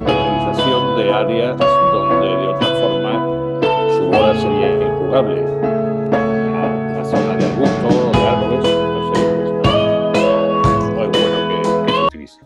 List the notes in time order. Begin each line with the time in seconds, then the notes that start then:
0.05 C#2 G#2 C#3 B3 E4 G#4 C#5
0.56 B3 E4 B4 D#5
1.08 B3 E4 G#4
1.59 B3 E4 C#5
2.10 B3 E4 C#5
2.60 B3 E4 B4 E5
3.10 B3 E4 B4
3.61 B3 E4 A4 B4
4.11 A1 E2 A3 G#4 C#5
4.62 A3 G#4 C#5
5.12 A3 G#4 D#5
5.62 A3 G#4 E5
6.12 A3 F#4 G#4 C#5
6.62 A3 G#4 C#5
7.12 A3 G#4 C#5, snare
7.39 snare
7.63 A3 G#4 C#5, snare
7.89 snare
8.13 E2 B2 E3 G#3 B3 E4 G#4 B4, kick, closed hi-hat
8.63 G#3 E4 B4, closed hi-hat
9.14 G#3 E4 B4, cross-stick, closed hi-hat
9.64 G#3 E4 C#5 D#5, kick, closed hi-hat
10.13 G#3 E4 B4 C#5, closed hi-hat
10.64 G#3 E4 C#5, kick, closed hi-hat
10.81 B4
11.14 G#3 E4 B4 C#5, cross-stick, closed hi-hat
11.64 G#3 E4 B4, closed hi-hat
11.88 C#5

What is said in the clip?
penalización de áreas donde de otra forma su bola sería injugable. una, zona de arbusto o de árboles, entonces pues no, no, no es bueno que, se utilice.